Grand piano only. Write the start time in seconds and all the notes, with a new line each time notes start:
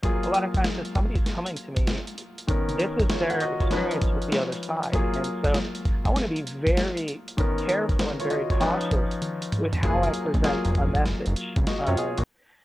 0.02 F#3 A#3 F4 G#4
2.47 D#3 B3 C#4 A#4
3.10 F4 C#5
3.30 A#4 F#5
3.41 F#4 D#5
3.61 F4 C#5
3.70 F3 C#4 D#4 B4
4.92 F#3 A#3 F4 G#4
7.37 D#3 B3 C#4 A#4
8.20 F4 C#5
8.30 F#4 D#5
8.51 F4 C#5
8.60 F3 C#4 D#4 B4
9.83 F#3 A#3 F4 G#4
10.44 F#3 A#3 F4 G#4
11.67 F#4 D#5
11.87 F4 C#5
11.98 G#4
12.18 A#3 F#4